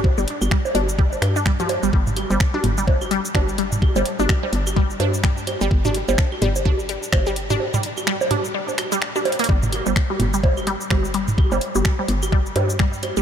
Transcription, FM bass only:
X:1
M:4/4
L:1/16
Q:"Swing 16ths" 1/4=127
K:Dm
V:1 name="FM bass" clef=bass
G,,, G,,, z G,,, z2 G,,,4 G,,4- G,, G,,, | G,,,3 G,,, z2 G,,,4- G,,, z G,,,4- | G,,, G,,, z G,,, z2 G,,,4 G,,4- G,, G,,, | G,,,3 G,,, z2 G,,,4- G,,, z G,,,4 |
z16 | G,,,3 G,,, z2 G,,,4- G,,, z G,,,4- | G,,, G,,, z G,,, z2 G,,,4 G,,4- G,, G,,, |]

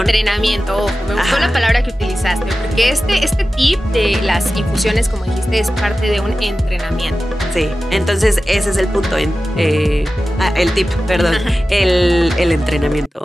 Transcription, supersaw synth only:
X:1
M:4/4
L:1/16
Q:"Swing 16ths" 1/4=147
K:E
V:1 name="Supersaw synth"
[B,EGdf] z2 [B,EGdg]2 [B,EGdf]3 [B,EGdf]2 [B,EGdg]3 [B,EGdf]2 z | [A,EGcf] z2 [A,EGcg]2 [A,EGcf]3 [A,EGcf]2 [A,EGcg]3 [A,EGcf]2 z | [A,EGce] z2 [A,EGcf]2 [A,EGce]3 [A,EGce]2 [A,EGcf]3 [A,EGce]2 z | [B,FAef] z2 [B,FAeg]2 [B,FAef]3 [B,FAef]2 [B,FAeg]3 [B,EGdf]2 z |
[B,EGdf] z2 [B,EGdg]2 [B,EGdf]3 [B,EGdf]2 [B,EGdg]3 [B,EGdf]2 z | [A,EGcf] z2 [A,EGcg]2 [A,EGcf]3 [A,Ecf]2 [A,EGcg]3 [A,EGcf]2 z | [A,EGce] z2 [A,EGcf]2 [A,EGce]3 [A,EGce]2 [A,EGcf]3 [A,EGce]2 z | [B,FAef] z2 [B,FAeg]2 [B,FAef]3 [B,FAef]2 [B,FAeg]3 [B,EGdf]2 z |]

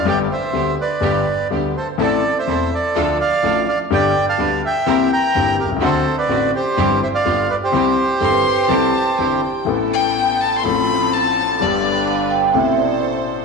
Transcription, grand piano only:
X:1
M:4/4
L:1/16
Q:1/4=125
K:C
V:1 name="Grand piano" clef=bass
[G,,,G,,D,G,B,G]2 z2 [D,,D,G,B,G]2 z2 [G,,,G,,D,G,B,G]2 z2 [D,,D,G,B,G]2 z2 | [A,,,A,,E,A,CA]2 z2 [E,,,E,,E,A,CA]2 z2 [D,,D,F,A,DA]2 z2 [A,,,A,,F,A,DA]2 z2 | [G,,,G,,D,G,B,G]2 z2 [D,,D,G,B,G]2 z2 [C,,C,E,_B,CG]2 z2 [G,,,G,,E,B,CG]2 z/2 =B,,,/2 C,,/2 _D,,/2 | [D,,D,A,C^F]2 z2 [A,,,A,,D,A,CF]2 z2 [G,,,G,,E,G,CG]2 z2 [G,,,G,,D,G,B,=F]2 z2 |
[C,,C,E,G,CG]2 z2 [G,,,G,,E,G,CG]2 z2 [C,,C,E,G,CG]2 z2 [G,,,G,,E,G,CG]2 z2 | [K:Am] [A,,,A,,E,A,B,A]8 [A,,,A,,F,A,CA]8 | [G,,,G,,D,G,B,G]8 [A,,,A,,B,,C,A,E]8 |]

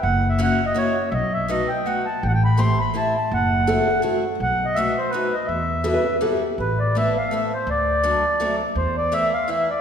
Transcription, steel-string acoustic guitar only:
X:1
M:3/4
L:1/8
Q:"Swing" 1/4=165
K:Em
V:1 name="Steel-string acoustic guitar"
z2 [^A,^CEF] z [A,CEF] z | z2 [A,B,^DF] z [A,B,DF] z | z2 [A,CEG] z [A,CEG] z | z2 [A,CEF] z [A,CEF] z |
z2 [A,B,^DF] z [A,B,DF] z | z2 [G,B,EF] z [G,B,EF] z | [K:Am] z2 [A,B,CE] z [A,B,CE] z | z2 [^F,A,CD] z [F,A,CD] z |
z2 [E,A,CE] z [E,A,CE] z |]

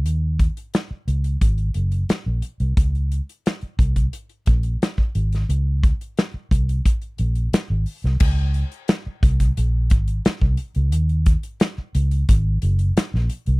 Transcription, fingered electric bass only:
X:1
M:4/4
L:1/16
Q:1/4=88
K:Abmix
V:1 name="Fingered electric bass" clef=bass
E,,3 z3 D,,2 A,,,2 G,,,2 z B,,, z C,, | D,,3 z3 C,,2 z2 B,,,2 z2 A,,,2 | D,,3 z3 C,,2 z2 B,,,2 z A,,, z C,, | D,,3 z3 C,,2 B,,,2 A,,,2 z C,, z D,, |
E,,3 z3 D,,2 A,,,2 G,,,2 z B,,, z C,, |]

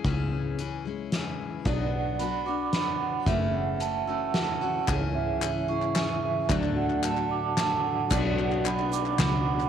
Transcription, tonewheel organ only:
X:1
M:3/4
L:1/8
Q:1/4=112
K:Bdor
V:1 name="Tonewheel organ" clef=bass
z6 | z6 | z6 | [G,,C,E,CE]6 |
[A,,D,F,DF]6 | [B,,F,DF]6 |]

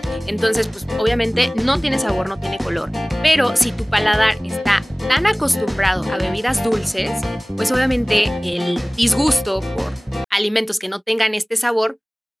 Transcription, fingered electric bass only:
X:1
M:12/8
L:1/16
Q:3/8=117
K:F
V:1 name="Fingered electric bass" clef=bass
F,,,3 F,,2 z A,,,2 z F,,,2 z A,,,3 F,,2 z E,,,2 z D,,2 z | G,,,2 z G,,,2 z G,,,2 z A,,,3 B,,,2 z G,,2 z B,,,2 z _G,,,2 z | F,,,3 F,,2 z A,,,2 z F,,,2 z A,,,3 F,,2 z E,,,2 z D,,2 z | G,,,2 z G,,,2 z G,,,2 z D,,3 B,,,2 z G,,2 z B,,,2 z C,,2 z |
F,,3 F,3 C,,2 z _D,,3 C,,2 z B,,,3 C,,2 z C,,2 z |]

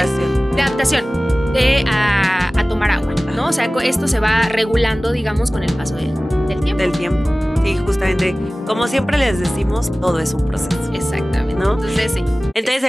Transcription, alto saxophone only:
X:1
M:4/4
L:1/16
Q:"Swing 16ths" 1/4=96
K:F
V:1 name="Alto saxophone"
G4 A2 B8 z2 | F2 D4 E2 F G A4 z2 | z8 ^F2 D4 _E2 | E F G4 z8 z2 |
z4 (3B2 A2 G2 (3A2 G2 A2 (3B2 F2 G2 |]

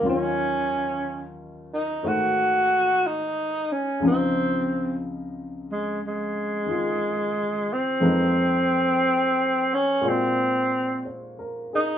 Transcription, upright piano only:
X:1
M:4/4
L:1/8
Q:"Swing" 1/4=60
K:Db
V:1 name="Upright piano"
z8 | z8 | z6 (3c B A |]
V:2 name="Upright piano" clef=bass
[E,,E,G,DF]4 [A,,E,=A,Gc]4 | [D,,D,F,CE]4- [D,,D,F,CE] [E,A,F]3 | [F,,F,A,E_c]4 [B,,A,FG=d]4 |]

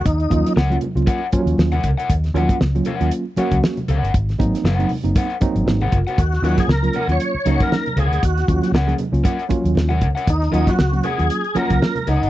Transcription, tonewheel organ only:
X:1
M:4/4
L:1/16
Q:"Swing 16ths" 1/4=117
K:Ebdor
V:1 name="Tonewheel organ"
E4 z12 | z16 | z16 | G3 A B3 d4 B3 A A |
G4 z12 | E3 G3 A4 B4 E2 |]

